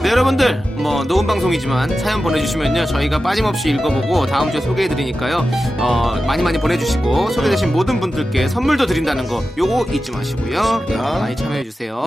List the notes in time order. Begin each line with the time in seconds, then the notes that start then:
Already playing: D#2
0.04 F#5
0.14 F#2 E3 G#3 B3 D#4 G#4
0.39 G#2 E3 G#3 B3 D#4 G#4
0.64 A2 E3 A3 C4 E4 B4
0.79 B4
0.90 F#2 E3 A3 C4 E4 B4
1.14 E2 E3 A3 C4 E4 B4 C5
1.29 B4
1.39 C2 E3 A3 C4 E4 B4
1.55 B4
1.64 B1 B2 F#3 A3 D#4 F#4
1.88 A1 B2 F#3 A3 D#4 F#4 C#5
2.05 B4
2.14 F#1 B2 F#3 A3 D#4 F#4
2.29 D#5
2.39 G#1 B2 F#3 A3 D#4 F#4
2.64 A#1 C#3 E3 A#3 C#4 F#4 E5
2.79 D#5
2.89 C#2 C#3 E3 A#3 C#4 F#4
3.14 F#2 C#3 E3 A#3 C#4 F#4
3.39 A#2 C#3 E3 A#3 C#4 F#4
3.54 G#5
3.64 B2 F#3 B3 D#4 F#4 F#5
3.78 E5, muted upright bass stroke
3.88 G#2 B2 F#3 B3 D#4 F#4 C#5
4.02 E5
4.14 F#2 B2 F#3 B3 D#4 F#4 D#5
4.27 C#5
4.39 D#2 B2 F#3 B3 D#4 F#4 D#5
4.47 E5
4.56 B4
4.63 B1 B2 F#3 A3 D#4 F#4 A4 B4
4.78 muted upright bass stroke
4.88 C#2 B2 F#3 A3 D#4 F#4 B4
5.13 D#2 B2 F#3 A3 D#4 F#4 B4
5.38 B1 B2 F#3 A3 D#4 F#4 B4
5.52 G5
5.63 G#1 D#3 F#3 B3 D#4 G#4 G#5
5.78 A5
5.88 E1 D#3 F#3 B3 D#4 G#4 F#5
6.04 E5
6.12 F#1 D#3 F#3 B3 D#4 G#4 D#5
6.23 E5
6.31 D#5
6.38 G#1 D#3 F#3 B3 D#4 G#4 C#5
6.54 D#5
6.62 A#1 C#3 E3 F#3 A#3 C#4 E4 F#4 A#4 E5
6.73 C#5
6.81 A#4
6.87 C#2 C#3 E3 F#3 A#3 C#4 E4 F#4 A#4
7.04 G#4
7.12 E2 C#3 E3 F#3 A#3 C#4 E4 F#4 A#4
7.29 B4
7.37 F#2 C#3 E3 F#3 A#3 C#4 E4 F#4 A#4 C#5
7.52 D#5
7.61 B2 D#3 F#3 B3 D#4 F#4 B4 C#5
7.86 A2 B2 D#3 F#3 B3 D#4 F#4 B4
8.12 G#2 B2 D#3 F#3 B3 D#4 F#4 B4
8.36 F#2 B2 D#3 F#3 B3 D#4 F#4 B4
8.61 E2 E3 B3 D#4 G#4 B4
8.86 B1 E3 B3 D#4 G#4
9.01 C#5, muted upright bass stroke
9.11 G#1 E3 B3 D#4 G#4
9.16 D#5
9.29 C#5
9.37 F#1 E3 B3 D#4 G#4 B4
9.51 muted upright bass stroke
9.62 E1 C#3 E3 B3 C#4 G#4 C#5
9.79 B4
9.87 G#1 C#3 E3 B3 C#4 G#4
10.01 muted upright bass stroke
10.13 B1 C#3 E3 B3 C#4 G#4
10.37 E2 C#3 E3 B3 C#4 G#4
10.62 F#2 C#3 E3 A#3 C#4 F#4 C#5
10.87 G#2 C#3 E3 A#3 C#4 F#4 C#5
11.03 D#5
11.13 A#2 C#3 E3 A#3 C#4 F#4 E5
11.37 C#3 E3 A#3 C#4 F#4 C#5
11.54 C#5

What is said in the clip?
네, 여러분들, 뭐, 녹음 방송이지만 사연 보내주시면요. 저희가 빠짐없이 읽어보고 다음 주에 소개해드리니까요. 어, 많이 많이 보내주시고 소개되신 모든 분들께 선물도 드린다는 거 요거 잊지 마시고요. 그렇습니다. 여러분 많이 참여해주세요.